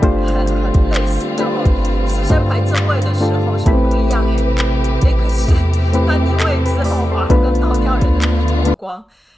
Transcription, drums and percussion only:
0.03 kick, closed hi-hat
0.28 closed hi-hat
0.47 closed hi-hat
0.74 kick, closed hi-hat
0.94 clap, closed hi-hat
1.21 closed hi-hat
1.38 closed hi-hat
1.66 kick, closed hi-hat
1.85 closed hi-hat
2.10 closed hi-hat
2.29 kick, closed hi-hat
2.76 clap, closed hi-hat
3.02 closed hi-hat
3.66 kick, closed hi-hat
3.91 closed hi-hat
4.11 closed hi-hat
4.38 closed hi-hat
4.58 clap, closed hi-hat
4.84 closed hi-hat
5.01 kick, closed hi-hat
5.29 closed hi-hat
5.48 kick, closed hi-hat
5.73 closed hi-hat
5.93 closed hi-hat
6.40 clap, closed hi-hat
6.66 closed hi-hat
6.84 open hi-hat
7.30 kick, closed hi-hat
7.55 closed hi-hat
7.74 closed hi-hat
8.01 kick, closed hi-hat
8.22 clap, closed hi-hat
8.48 closed hi-hat
8.65 closed hi-hat

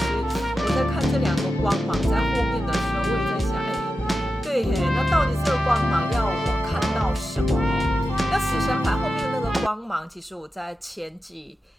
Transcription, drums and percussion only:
0.00 snare, closed hi-hat
0.30 closed hi-hat
0.35 snare
0.57 snare
0.67 snare, closed hi-hat
1.01 snare, closed hi-hat
1.25 snare
1.38 snare, closed hi-hat
1.70 snare, closed hi-hat
1.94 snare
2.03 kick, closed hi-hat
2.35 closed hi-hat
2.39 kick
2.73 finger snap, snare, closed hi-hat
3.04 closed hi-hat
3.39 kick, closed hi-hat
3.74 closed hi-hat
4.09 finger snap, snare, closed hi-hat
4.43 closed hi-hat
4.64 kick
4.76 closed hi-hat
5.08 closed hi-hat
5.12 kick
5.45 finger snap, snare, closed hi-hat
5.76 closed hi-hat
6.12 kick, closed hi-hat
6.46 kick, closed hi-hat
6.82 finger snap, snare, closed hi-hat
7.01 kick
7.16 closed hi-hat
7.36 kick
7.48 kick, closed hi-hat
7.80 closed hi-hat
7.85 kick
8.18 finger snap, snare, closed hi-hat
8.49 closed hi-hat
8.84 kick, closed hi-hat
9.19 closed hi-hat
9.55 finger snap, snare, closed hi-hat

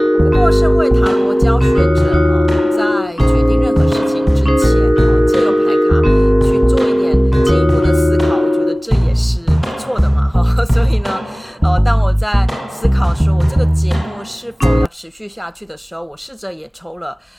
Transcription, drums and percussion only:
0.19 cajon slap
0.34 cajon slap
0.55 cajon slap
0.70 cajon slap
0.91 cajon slap
1.06 cajon slap
1.27 cajon slap
1.42 cajon slap
1.61 cajon bass
1.78 cajon slap
1.98 cajon bass
2.13 cajon slap
2.33 cajon slap
2.48 cajon slap
2.69 cajon slap
2.85 cajon slap
3.05 cajon slap
3.20 cajon bass
3.41 cajon slap
3.56 cajon slap
3.76 cajon bass
3.92 cajon slap
4.12 cajon slap
4.27 cajon bass
4.48 cajon slap
4.63 cajon slap
4.83 cajon slap
4.98 cajon bass
5.19 cajon slap
5.34 cajon slap
5.55 cajon slap
5.70 cajon slap
5.91 cajon slap
6.06 cajon slap
6.26 cajon slap
6.41 cajon bass
6.63 cajon slap
6.77 cajon slap
6.98 cajon slap
7.13 cajon slap
7.33 cajon bass
7.49 cajon slap
7.69 cajon bass
7.84 cajon slap
8.05 cajon slap
8.19 cajon slap
8.40 cajon slap
8.56 cajon slap
8.77 cajon slap
8.91 cajon bass
9.12 cajon slap
9.27 cajon slap
9.48 cajon bass
9.63 cajon slap
9.84 cajon slap
9.98 cajon bass
10.19 cajon slap
10.35 cajon slap
10.54 cajon slap
10.69 cajon bass
10.91 cajon slap
11.05 cajon slap
11.26 cajon slap
11.42 cajon slap
11.62 cajon slap
11.77 cajon slap
11.98 cajon slap
12.13 cajon slap
12.34 cajon slap
12.49 cajon slap
12.69 cajon slap
12.84 cajon slap
13.04 cajon bass
13.20 cajon slap
13.40 cajon bass
13.56 cajon slap
13.76 cajon slap
13.91 cajon slap
14.12 cajon slap
14.27 cajon slap
14.48 cajon slap
14.62 cajon bass, shaker

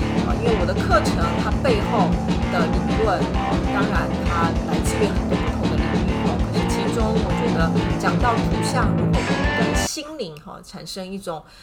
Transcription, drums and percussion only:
0.16 snare
0.30 kick, open hi-hat
0.46 snare
0.53 kick
0.60 kick, open hi-hat
0.76 snare
0.91 kick, open hi-hat
1.06 snare
1.14 kick
1.21 kick, open hi-hat
1.37 snare
1.51 kick, open hi-hat
1.68 snare
1.74 kick
1.81 kick, open hi-hat
1.98 snare
2.12 kick, open hi-hat
2.28 snare
2.35 kick
2.42 kick, open hi-hat
2.58 snare
2.73 kick, open hi-hat
2.89 snare
2.96 kick
3.04 kick, open hi-hat
3.20 snare
3.34 kick, open hi-hat
3.51 snare
3.57 kick
3.63 kick, open hi-hat
3.81 snare
3.95 kick, open hi-hat
4.12 snare
4.26 kick, open hi-hat, splash
4.42 snare
4.55 kick, open hi-hat
4.71 snare
4.79 kick
4.85 kick, open hi-hat
5.01 snare
5.15 kick, open hi-hat
5.32 snare
5.40 kick
5.47 kick, open hi-hat
5.63 snare
5.78 kick, open hi-hat
5.93 snare
6.01 kick
6.08 kick, open hi-hat
6.25 snare
6.39 kick, open hi-hat
6.56 snare
6.62 kick
6.69 kick, open hi-hat
6.86 snare
7.00 kick, open hi-hat
7.15 snare
7.22 kick
7.29 kick, open hi-hat
7.46 snare
7.59 kick, open hi-hat
7.75 snare
7.83 kick
7.90 kick, open hi-hat
8.06 snare
8.19 kick, open hi-hat
8.36 snare
8.44 kick
8.51 kick, snare
8.66 high tom
8.82 kick, mid tom
8.98 floor tom
9.13 kick, crash
9.29 snare
9.44 kick, crash
9.60 snare
9.75 kick, crash

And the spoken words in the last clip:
呃因为我的课程它背后的理论哈、哦，当然它来自于很多不同的领域哈、可是其中我觉得讲到图像如何。跟心灵哈、产生一种